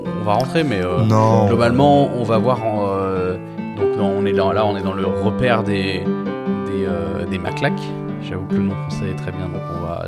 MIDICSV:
0, 0, Header, 1, 2, 480
1, 0, Start_track
1, 0, Key_signature, 1, "major"
1, 0, Tempo, 831025
1, 27, Time_signature, 6, 3, 24, 8
1, 2426, Tempo, 820793
1, 5763, End_track
2, 0, Start_track
2, 0, Title_t, "Nylon-string guitar"
2, 0, Program_c, 0, 24
2, 29, Note_on_c, 0, 53, 57
2, 31, Note_on_c, 0, 72, 83
2, 148, Note_on_c, 0, 60, 46
2, 271, Note_on_c, 0, 65, 41
2, 390, Note_on_c, 0, 48, 54
2, 512, Note_off_c, 0, 72, 0
2, 515, Note_on_c, 0, 67, 43
2, 622, Note_off_c, 0, 60, 0
2, 629, Note_on_c, 0, 60, 57
2, 721, Note_off_c, 0, 60, 0
2, 724, Note_off_c, 0, 65, 0
2, 751, Note_off_c, 0, 48, 0
2, 751, Note_on_c, 0, 43, 65
2, 753, Note_off_c, 0, 53, 0
2, 753, Note_off_c, 0, 67, 0
2, 763, Note_on_c, 0, 71, 82
2, 870, Note_on_c, 0, 55, 51
2, 1110, Note_on_c, 0, 50, 56
2, 1232, Note_on_c, 0, 62, 38
2, 1341, Note_off_c, 0, 55, 0
2, 1348, Note_on_c, 0, 55, 52
2, 1441, Note_off_c, 0, 55, 0
2, 1442, Note_off_c, 0, 50, 0
2, 1466, Note_off_c, 0, 43, 0
2, 1468, Note_on_c, 0, 45, 67
2, 1471, Note_off_c, 0, 62, 0
2, 1473, Note_off_c, 0, 71, 0
2, 1476, Note_on_c, 0, 69, 84
2, 1591, Note_on_c, 0, 57, 52
2, 1713, Note_on_c, 0, 64, 43
2, 1825, Note_on_c, 0, 52, 59
2, 2058, Note_off_c, 0, 57, 0
2, 2065, Note_on_c, 0, 57, 62
2, 2157, Note_off_c, 0, 52, 0
2, 2158, Note_off_c, 0, 45, 0
2, 2158, Note_off_c, 0, 57, 0
2, 2161, Note_off_c, 0, 64, 0
2, 2185, Note_on_c, 0, 48, 66
2, 2191, Note_off_c, 0, 69, 0
2, 2199, Note_on_c, 0, 67, 75
2, 2303, Note_on_c, 0, 55, 61
2, 2544, Note_off_c, 0, 48, 0
2, 2547, Note_on_c, 0, 43, 58
2, 2671, Note_off_c, 0, 67, 0
2, 2673, Note_on_c, 0, 69, 80
2, 2787, Note_off_c, 0, 55, 0
2, 2790, Note_on_c, 0, 55, 53
2, 2901, Note_off_c, 0, 43, 0
2, 2907, Note_off_c, 0, 69, 0
2, 2908, Note_on_c, 0, 43, 70
2, 2914, Note_on_c, 0, 71, 92
2, 3028, Note_off_c, 0, 55, 0
2, 3030, Note_on_c, 0, 55, 57
2, 3157, Note_on_c, 0, 62, 46
2, 3271, Note_on_c, 0, 50, 56
2, 3382, Note_off_c, 0, 62, 0
2, 3389, Note_on_c, 0, 62, 51
2, 3500, Note_off_c, 0, 55, 0
2, 3507, Note_on_c, 0, 55, 65
2, 3594, Note_off_c, 0, 55, 0
2, 3596, Note_off_c, 0, 50, 0
2, 3621, Note_off_c, 0, 43, 0
2, 3624, Note_off_c, 0, 62, 0
2, 3624, Note_off_c, 0, 71, 0
2, 3628, Note_on_c, 0, 48, 74
2, 3631, Note_on_c, 0, 72, 86
2, 3746, Note_on_c, 0, 55, 58
2, 3981, Note_on_c, 0, 43, 61
2, 3983, Note_off_c, 0, 48, 0
2, 4103, Note_on_c, 0, 64, 50
2, 4210, Note_off_c, 0, 55, 0
2, 4217, Note_on_c, 0, 55, 53
2, 4306, Note_off_c, 0, 55, 0
2, 4309, Note_off_c, 0, 64, 0
2, 4335, Note_off_c, 0, 72, 0
2, 4335, Note_on_c, 0, 50, 64
2, 4336, Note_off_c, 0, 43, 0
2, 4337, Note_on_c, 0, 69, 86
2, 4454, Note_on_c, 0, 55, 51
2, 4582, Note_on_c, 0, 62, 48
2, 4696, Note_on_c, 0, 45, 60
2, 4816, Note_off_c, 0, 62, 0
2, 4823, Note_on_c, 0, 62, 44
2, 4931, Note_off_c, 0, 55, 0
2, 4938, Note_on_c, 0, 55, 55
2, 5027, Note_off_c, 0, 50, 0
2, 5028, Note_off_c, 0, 45, 0
2, 5028, Note_off_c, 0, 55, 0
2, 5031, Note_off_c, 0, 62, 0
2, 5051, Note_off_c, 0, 69, 0
2, 5054, Note_on_c, 0, 72, 77
2, 5059, Note_on_c, 0, 50, 68
2, 5182, Note_on_c, 0, 57, 52
2, 5308, Note_on_c, 0, 66, 38
2, 5417, Note_off_c, 0, 50, 0
2, 5424, Note_on_c, 0, 50, 53
2, 5542, Note_off_c, 0, 72, 0
2, 5551, Note_on_c, 0, 74, 79
2, 5659, Note_off_c, 0, 57, 0
2, 5666, Note_on_c, 0, 57, 46
2, 5758, Note_off_c, 0, 57, 0
2, 5759, Note_off_c, 0, 50, 0
2, 5762, Note_off_c, 0, 66, 0
2, 5763, Note_off_c, 0, 74, 0
2, 5763, End_track
0, 0, End_of_file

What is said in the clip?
on va rentrer mais euh, non. globalement on va voir en, donc dans, on est dans, là on est dans le repère des des euh, des Maclac j'avoue que le nom français est très bien donc on va